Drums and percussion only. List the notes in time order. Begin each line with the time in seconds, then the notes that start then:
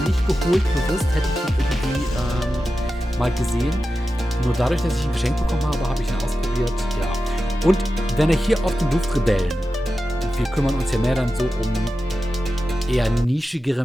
0.06 kick, closed hi-hat, ride, tambourine
0.18 snare, closed hi-hat, tambourine
0.30 open hi-hat
0.41 closed hi-hat, tambourine
0.53 kick, cross-stick, snare, closed hi-hat, ride, tambourine
0.65 closed hi-hat, tambourine
0.77 open hi-hat
0.89 cross-stick, closed hi-hat, tambourine
1.00 kick, closed hi-hat, ride, tambourine
1.12 closed hi-hat, tambourine
1.24 cross-stick, open hi-hat
1.36 closed hi-hat, tambourine
1.48 kick, snare, closed hi-hat, ride, tambourine
1.60 snare, closed hi-hat, tambourine
1.71 snare, open hi-hat
1.83 snare, closed hi-hat, tambourine
1.95 closed hi-hat, crash
2.07 closed hi-hat
2.19 closed hi-hat
2.30 closed hi-hat
2.42 closed hi-hat
2.54 closed hi-hat
2.66 closed hi-hat
2.78 closed hi-hat
2.89 closed hi-hat
3.01 closed hi-hat
3.13 closed hi-hat
3.37 closed hi-hat
3.48 closed hi-hat
3.60 closed hi-hat
3.72 closed hi-hat
3.84 closed hi-hat
3.96 closed hi-hat
4.08 closed hi-hat
4.19 closed hi-hat
4.31 closed hi-hat
4.43 closed hi-hat
4.55 closed hi-hat
4.67 closed hi-hat
4.78 closed hi-hat
4.90 closed hi-hat
5.02 closed hi-hat
5.26 closed hi-hat
5.37 closed hi-hat
5.49 closed hi-hat
5.61 closed hi-hat
5.73 closed hi-hat
5.85 closed hi-hat
5.96 closed hi-hat
6.08 closed hi-hat
6.20 closed hi-hat
6.32 closed hi-hat
6.44 closed hi-hat
6.55 closed hi-hat
6.67 closed hi-hat
6.79 closed hi-hat
6.91 closed hi-hat
7.14 closed hi-hat
7.26 closed hi-hat
7.38 closed hi-hat
7.50 closed hi-hat
7.62 closed hi-hat
7.74 closed hi-hat
7.85 closed hi-hat
7.97 closed hi-hat
8.09 closed hi-hat
8.21 closed hi-hat
8.33 closed hi-hat
8.44 closed hi-hat
8.56 closed hi-hat
8.68 closed hi-hat
8.80 closed hi-hat
8.92 closed hi-hat
9.04 closed hi-hat
9.15 closed hi-hat
9.27 closed hi-hat
9.39 closed hi-hat
9.51 closed hi-hat
9.63 closed hi-hat
9.74 closed hi-hat
9.86 closed hi-hat
9.98 closed hi-hat
10.10 closed hi-hat
10.22 closed hi-hat
10.33 closed hi-hat
10.45 closed hi-hat
10.57 closed hi-hat
10.69 closed hi-hat
10.92 closed hi-hat
11.04 closed hi-hat
11.16 closed hi-hat
11.28 closed hi-hat
11.40 closed hi-hat
11.52 closed hi-hat
11.63 closed hi-hat
11.75 closed hi-hat
11.87 closed hi-hat
11.99 closed hi-hat
12.11 closed hi-hat
12.22 closed hi-hat
12.34 closed hi-hat
12.46 closed hi-hat
12.58 closed hi-hat
12.81 closed hi-hat
12.93 closed hi-hat
13.05 closed hi-hat
13.17 closed hi-hat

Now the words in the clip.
nicht geholt, bewusst hätte ich ihn irgendwie ähm, mal gesehen. Nur dadurch, dass ich ihn geschenkt bekommen habe, habe ich ihn ausprobiert. Ja. Und wenn er hier auf den Duftrebellen, und wir kümmern uns ja mehr dann so um eher nischigere